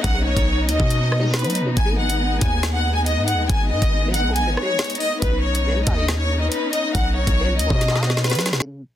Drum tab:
HH |x-----------------x-----------------x-----------x-----------------------x--x--x--x--x-----------|x-----------------x-----------------x-----------x-----------------------x-----------x-----------|x-----------------x-----------------x-----------x-----------------------x--x--x--x--o-----------|x-----------------x-----------------x-----------x-----------------------x-----------x-----------|
SD |------------------------------------------------------------r-----------o-----------------------|------------------------------------------------o-----------------------------------------------|------------------------------------------------------------r-----------o-----------------------|------------------------------------------------o-----------------------------------------------|
BD |o-----------------o-----------------------o-----------------------------------------------------|o-----------------------------------o-----------------------------------------------------------|o-----------------o-----------------------------------------------------------------------------|o-----------------------------------o-----------------------------------------------------------|

HH |x-----------------x-----------------x-----------x-----------------------x--x--x--x--x-----------|
SD |------------------------------------------------o---o---o---o---o---o---o---o---o---o---o-------|
BD |o-----------------o-----------------------o-----------------------------------------------------|